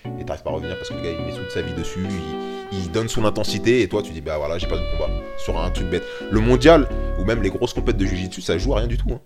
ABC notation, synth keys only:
X:1
M:4/4
L:1/16
Q:"Swing 16ths" 1/4=105
K:D
V:1 name="Synth keys"
[B,,A,CDF] z2 [B,,A,CDF] z2 [B,,A,CDF] z [B,,A,CDF] z2 [B,,A,CDF] z2 [G,B,EG]2 | [G,B,EG] z2 [G,B,EG] z2 [G,B,EG] z [G,B,EG] z2 [G,B,EG] z4 | [A,CEF] z2 [A,CEF] z2 [A,CEF] z [A,CEF] z2 [A,CEF] z4 | [A,CEF] z2 [A,CEF] z2 [A,CEF] z [A,CEF] z2 [A,CEF] z4 |]